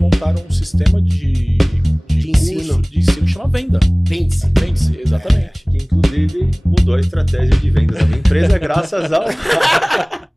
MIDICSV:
0, 0, Header, 1, 4, 480
1, 0, Start_track
1, 0, Tempo, 492611
1, 842, Time_signature, 6, 3, 24, 8
1, 8605, End_track
2, 0, Start_track
2, 0, Title_t, "Fingered electric bass"
2, 0, Program_c, 0, 33
2, 4, Note_on_c, 0, 41, 78
2, 95, Note_off_c, 0, 41, 0
2, 245, Note_on_c, 0, 41, 74
2, 336, Note_off_c, 0, 41, 0
2, 485, Note_on_c, 0, 29, 86
2, 576, Note_off_c, 0, 29, 0
2, 718, Note_on_c, 0, 41, 75
2, 811, Note_off_c, 0, 41, 0
2, 839, Note_on_c, 0, 41, 86
2, 1115, Note_off_c, 0, 41, 0
2, 1202, Note_on_c, 0, 29, 72
2, 1386, Note_off_c, 0, 29, 0
2, 1438, Note_on_c, 0, 29, 81
2, 1623, Note_off_c, 0, 29, 0
2, 1677, Note_on_c, 0, 29, 75
2, 1771, Note_off_c, 0, 29, 0
2, 1800, Note_on_c, 0, 39, 84
2, 1893, Note_off_c, 0, 39, 0
2, 2043, Note_on_c, 0, 39, 76
2, 2135, Note_off_c, 0, 39, 0
2, 2279, Note_on_c, 0, 29, 91
2, 2372, Note_off_c, 0, 29, 0
2, 2637, Note_on_c, 0, 29, 69
2, 2731, Note_off_c, 0, 29, 0
2, 2885, Note_on_c, 0, 41, 67
2, 2976, Note_off_c, 0, 41, 0
2, 3129, Note_on_c, 0, 41, 76
2, 3218, Note_off_c, 0, 41, 0
2, 3354, Note_on_c, 0, 29, 82
2, 3449, Note_off_c, 0, 29, 0
2, 3599, Note_on_c, 0, 41, 74
2, 3692, Note_off_c, 0, 41, 0
2, 3719, Note_on_c, 0, 41, 89
2, 3995, Note_off_c, 0, 41, 0
2, 4088, Note_on_c, 0, 29, 69
2, 4269, Note_off_c, 0, 29, 0
2, 4318, Note_on_c, 0, 29, 78
2, 4503, Note_off_c, 0, 29, 0
2, 4564, Note_on_c, 0, 29, 74
2, 4655, Note_off_c, 0, 29, 0
2, 4683, Note_on_c, 0, 39, 87
2, 4774, Note_off_c, 0, 39, 0
2, 4922, Note_on_c, 0, 39, 76
2, 5014, Note_off_c, 0, 39, 0
2, 5161, Note_on_c, 0, 29, 93
2, 5253, Note_off_c, 0, 29, 0
2, 5524, Note_on_c, 0, 29, 71
2, 5615, Note_off_c, 0, 29, 0
2, 5765, Note_on_c, 0, 41, 74
2, 5856, Note_off_c, 0, 41, 0
2, 6009, Note_on_c, 0, 41, 77
2, 6098, Note_off_c, 0, 41, 0
2, 6247, Note_on_c, 0, 29, 86
2, 6337, Note_off_c, 0, 29, 0
2, 6483, Note_on_c, 0, 41, 71
2, 6575, Note_off_c, 0, 41, 0
2, 6601, Note_on_c, 0, 41, 87
2, 6877, Note_off_c, 0, 41, 0
2, 6962, Note_on_c, 0, 29, 69
2, 7146, Note_off_c, 0, 29, 0
2, 7195, Note_on_c, 0, 29, 80
2, 7382, Note_off_c, 0, 29, 0
2, 7437, Note_on_c, 0, 29, 77
2, 7532, Note_off_c, 0, 29, 0
2, 7563, Note_on_c, 0, 39, 82
2, 7655, Note_off_c, 0, 39, 0
2, 7799, Note_on_c, 0, 39, 74
2, 7893, Note_off_c, 0, 39, 0
2, 8039, Note_on_c, 0, 41, 95
2, 8317, Note_off_c, 0, 41, 0
2, 8532, Note_on_c, 0, 53, 77
2, 8605, Note_off_c, 0, 53, 0
2, 8605, End_track
3, 0, Start_track
3, 0, Title_t, "Muted fingered electric bass strokes"
3, 367, Note_on_c, 9, 29, 34
3, 464, Note_off_c, 9, 29, 0
3, 2526, Note_on_c, 9, 29, 32
3, 2623, Note_off_c, 9, 29, 0
3, 3242, Note_on_c, 9, 29, 33
3, 3340, Note_off_c, 9, 29, 0
3, 5410, Note_on_c, 9, 29, 33
3, 5508, Note_off_c, 9, 29, 0
3, 6132, Note_on_c, 9, 29, 33
3, 6229, Note_off_c, 9, 29, 0
3, 8402, Note_on_c, 9, 29, 30
3, 8499, Note_off_c, 9, 29, 0
3, 8605, End_track
4, 0, Start_track
4, 0, Title_t, "Drums"
4, 119, Note_on_c, 9, 42, 71
4, 122, Note_on_c, 9, 38, 101
4, 123, Note_on_c, 9, 36, 75
4, 217, Note_off_c, 9, 42, 0
4, 219, Note_off_c, 9, 38, 0
4, 220, Note_off_c, 9, 36, 0
4, 356, Note_on_c, 9, 42, 48
4, 454, Note_off_c, 9, 42, 0
4, 606, Note_on_c, 9, 42, 54
4, 703, Note_off_c, 9, 42, 0
4, 837, Note_on_c, 9, 42, 74
4, 840, Note_on_c, 9, 36, 98
4, 934, Note_off_c, 9, 42, 0
4, 938, Note_off_c, 9, 36, 0
4, 1078, Note_on_c, 9, 42, 50
4, 1175, Note_off_c, 9, 42, 0
4, 1314, Note_on_c, 9, 42, 49
4, 1412, Note_off_c, 9, 42, 0
4, 1558, Note_on_c, 9, 42, 73
4, 1559, Note_on_c, 9, 36, 69
4, 1561, Note_on_c, 9, 38, 102
4, 1656, Note_off_c, 9, 36, 0
4, 1656, Note_off_c, 9, 42, 0
4, 1659, Note_off_c, 9, 38, 0
4, 1800, Note_on_c, 9, 42, 56
4, 1897, Note_off_c, 9, 42, 0
4, 2041, Note_on_c, 9, 42, 59
4, 2139, Note_off_c, 9, 42, 0
4, 2281, Note_on_c, 9, 36, 96
4, 2285, Note_on_c, 9, 42, 76
4, 2378, Note_off_c, 9, 36, 0
4, 2383, Note_off_c, 9, 42, 0
4, 2520, Note_on_c, 9, 42, 56
4, 2617, Note_off_c, 9, 42, 0
4, 2765, Note_on_c, 9, 42, 59
4, 2862, Note_off_c, 9, 42, 0
4, 3000, Note_on_c, 9, 36, 72
4, 3000, Note_on_c, 9, 42, 76
4, 3003, Note_on_c, 9, 38, 97
4, 3097, Note_off_c, 9, 36, 0
4, 3098, Note_off_c, 9, 42, 0
4, 3100, Note_off_c, 9, 38, 0
4, 3241, Note_on_c, 9, 42, 56
4, 3338, Note_off_c, 9, 42, 0
4, 3479, Note_on_c, 9, 42, 59
4, 3576, Note_off_c, 9, 42, 0
4, 3718, Note_on_c, 9, 42, 77
4, 3719, Note_on_c, 9, 36, 98
4, 3816, Note_off_c, 9, 42, 0
4, 3817, Note_off_c, 9, 36, 0
4, 3957, Note_on_c, 9, 42, 57
4, 4055, Note_off_c, 9, 42, 0
4, 4205, Note_on_c, 9, 42, 51
4, 4303, Note_off_c, 9, 42, 0
4, 4444, Note_on_c, 9, 36, 73
4, 4449, Note_on_c, 9, 42, 77
4, 4452, Note_on_c, 9, 38, 98
4, 4541, Note_off_c, 9, 36, 0
4, 4546, Note_off_c, 9, 42, 0
4, 4549, Note_off_c, 9, 38, 0
4, 4687, Note_on_c, 9, 42, 52
4, 4784, Note_off_c, 9, 42, 0
4, 4930, Note_on_c, 9, 42, 53
4, 5027, Note_off_c, 9, 42, 0
4, 5163, Note_on_c, 9, 42, 73
4, 5164, Note_on_c, 9, 36, 104
4, 5260, Note_off_c, 9, 42, 0
4, 5261, Note_off_c, 9, 36, 0
4, 5407, Note_on_c, 9, 42, 50
4, 5504, Note_off_c, 9, 42, 0
4, 5645, Note_on_c, 9, 42, 57
4, 5742, Note_off_c, 9, 42, 0
4, 5881, Note_on_c, 9, 42, 78
4, 5883, Note_on_c, 9, 36, 75
4, 5884, Note_on_c, 9, 38, 105
4, 5979, Note_off_c, 9, 42, 0
4, 5981, Note_off_c, 9, 36, 0
4, 5982, Note_off_c, 9, 38, 0
4, 6126, Note_on_c, 9, 42, 55
4, 6224, Note_off_c, 9, 42, 0
4, 6361, Note_on_c, 9, 42, 58
4, 6458, Note_off_c, 9, 42, 0
4, 6600, Note_on_c, 9, 42, 76
4, 6602, Note_on_c, 9, 36, 99
4, 6697, Note_off_c, 9, 42, 0
4, 6700, Note_off_c, 9, 36, 0
4, 6846, Note_on_c, 9, 42, 61
4, 6944, Note_off_c, 9, 42, 0
4, 7090, Note_on_c, 9, 42, 60
4, 7188, Note_off_c, 9, 42, 0
4, 7325, Note_on_c, 9, 36, 73
4, 7328, Note_on_c, 9, 38, 51
4, 7422, Note_off_c, 9, 36, 0
4, 7425, Note_off_c, 9, 38, 0
4, 7570, Note_on_c, 9, 48, 69
4, 7667, Note_off_c, 9, 48, 0
4, 7686, Note_on_c, 9, 47, 64
4, 7784, Note_off_c, 9, 47, 0
4, 7806, Note_on_c, 9, 45, 86
4, 7903, Note_off_c, 9, 45, 0
4, 7923, Note_on_c, 9, 43, 72
4, 8020, Note_off_c, 9, 43, 0
4, 8040, Note_on_c, 9, 42, 67
4, 8041, Note_on_c, 9, 36, 95
4, 8137, Note_off_c, 9, 42, 0
4, 8139, Note_off_c, 9, 36, 0
4, 8280, Note_on_c, 9, 42, 49
4, 8281, Note_on_c, 9, 36, 68
4, 8378, Note_off_c, 9, 36, 0
4, 8378, Note_off_c, 9, 42, 0
4, 8517, Note_on_c, 9, 42, 50
4, 8605, Note_off_c, 9, 42, 0
4, 8605, End_track
0, 0, End_of_file